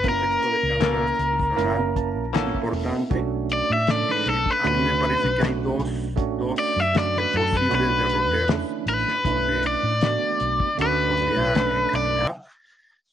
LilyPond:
<<
  \new Staff \with { instrumentName = "Overdriven electric guitar" } { \time 4/4 \key b \minor \tempo 4 = 78 ais'2. r4 | r8 d''16 e''16 d''16 b'16 a'16 b'16 b'4 r4 | r8 d''16 e''16 d''16 b'16 a'16 b'16 b'4 r8 b'8~ | b'8 d''4. b'4. d''8 | }
  \new Staff \with { instrumentName = "Tine electric piano" } { \time 4/4 \key b \minor << { r2 r8 a''8 fis''16 e''8. | r1 | r1 | r1 | } \\ { <ais cis' e' ais'>4 <ais cis' e' ais'>4 <ais cis' e' ais'>4 <ais cis' e' a'>4 | <a cis' d' fis'>4 <a cis' d' a'>4 <a cis' d' fis'>4 <a cis' d' fis'>4 | <a cis' d' fis'>4 <a cis' d' fis'>4 <a cis' d' fis'>4 <a cis' d' e'>4 | <a cis' d' e'>4 <a b d' fis'>4 <a cis' d' fis'>4 <a cis' d' a'>4 | } >> }
  \new Staff \with { instrumentName = "Clean electric guitar" } { \time 4/4 \key b \minor r4 <e ais cis' a'>8 r4. <e ais cis' a'>8 r8 | r1 | r1 | r1 | }
  \new Staff \with { instrumentName = "Fingered electric bass" } { \clef bass \time 4/4 \key b \minor fis,,8 r16 cis,8. cis,8 fis,,8. ais,,8 r16 e,,16 r16 | b,,8. a,8 r16 b,,16 r16 d,8. b,,8. b,,8 | a,,8 r16 fis,8. fis,8 b,,8. e,8 r16 a,,16 r16 | b,,8. a,8 r16 b,,16 r16 d,8. b,,8. b,,8 | }
  \new DrumStaff \with { instrumentName = "Drums" } \drummode { \time 4/4 <hh bd>8 hh8 <hh sn>8 hh16 bd16 hh8 <hh bd>8 <hh sn>16 bd16 hho8 | <hh bd>8 hh8 <hh sn>16 sn16 hh16 bd16 hh8 hh16 sn16 <hh sn>8 hh8 | <hh bd>8 hh8 <hh sn>16 sn16 hh16 bd16 hh8 hh8 <hh sn>8 hh16 sn16 | <hh bd>8 hh8 <hh sn>8 hh16 bd16 hh8 hh8 <hh sn>8 hh8 | }
>>